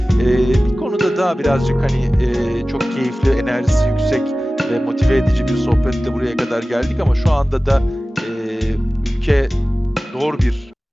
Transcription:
0.09 F#1 F#3 G#3 A#3 F4 F#4, kick, closed hi-hat
0.53 G#3 G#4, kick, closed hi-hat
0.99 G#3 G#4, cross-stick, closed hi-hat
1.43 F1 A#3 A#4, closed hi-hat
1.89 closed hi-hat
2.14 kick
2.33 F#1 C#4 C#5, closed hi-hat
2.78 A#3 A#4, cross-stick, closed hi-hat
3.04 closed hi-hat
3.23 C#4 C#5, kick, closed hi-hat
3.68 G#1 A#3 B3 C#4 D#4 F#4 D#5, kick, closed hi-hat
4.12 C#4 C#5, closed hi-hat
4.57 C#4 C#5, cross-stick, closed hi-hat
5.02 B1 D#4 D#5, kick, closed hi-hat
5.27 kick
5.47 C#2 A#3 B3 D#4 F4, closed hi-hat
5.72 kick
5.92 closed hi-hat
6.38 cross-stick, closed hi-hat
6.62 closed hi-hat
6.82 C#2, closed hi-hat
7.06 kick
7.26 F#1, kick, closed hi-hat
7.70 G#3 A#3 F4, kick, closed hi-hat
8.16 cross-stick, closed hi-hat
8.61 F1, closed hi-hat
9.06 closed hi-hat
9.30 kick
9.50 F#1 G#3 A#3 F4, closed hi-hat
9.96 cross-stick, closed hi-hat
10.20 closed hi-hat
10.39 kick, closed hi-hat

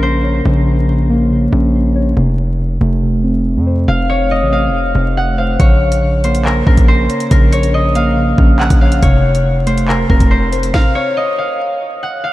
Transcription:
Already playing: A#1 C#3 A#3 C#4 A#4 F5
0.03 C5
0.24 C#5
0.45 A#1 C#3
0.88 C#3
1.10 A#3
1.31 C#3
1.53 A#1 C#4
1.95 C#5
2.17 F1 C3
2.59 C3
2.81 F1 A3
3.03 C3
3.23 C4
3.56 F2
3.66 C5
3.88 F1 C3 F5
4.09 C#5
4.31 C3 D#5
4.42 A1
4.52 A3 F5
4.68 F1
4.74 C3
4.94 F1 C4
5.17 F#5
5.38 C5 F5
5.59 A#1 C#3 C#5, kick, closed hi-hat
5.92 closed hi-hat
6.02 C#3
6.24 A#3 C5, closed hi-hat
6.35 closed hi-hat
6.45 C#3 A#4, clap
6.66 A#1 C#4 A#4, kick
6.77 A#1, kick, closed hi-hat
6.88 C5
7.09 C#5, closed hi-hat
7.20 closed hi-hat
7.31 A#1 C#3 A#4, kick, closed hi-hat
7.52 C#5, closed hi-hat
7.63 closed hi-hat
7.74 C#3 D#5
7.95 A#3 F5, closed hi-hat
8.16 C#3
8.38 A#1 C#4, kick
8.59 F#5, clap
8.70 A#1, kick, closed hi-hat
8.81 C#5 F5
8.92 closed hi-hat
9.03 F1 C3 C#5, kick, closed hi-hat
9.35 closed hi-hat
9.45 C3
9.66 A3 C5, closed hi-hat
9.78 closed hi-hat
9.88 C3 A#4, clap
10.09 F1 C4 A#4, kick
10.20 F1, kick, closed hi-hat
10.31 C5
10.52 C5, closed hi-hat
10.63 closed hi-hat
10.74 F5, kick, snare
10.95 C#5
11.17 D#5
11.38 F5
12.03 F#5
12.24 F5

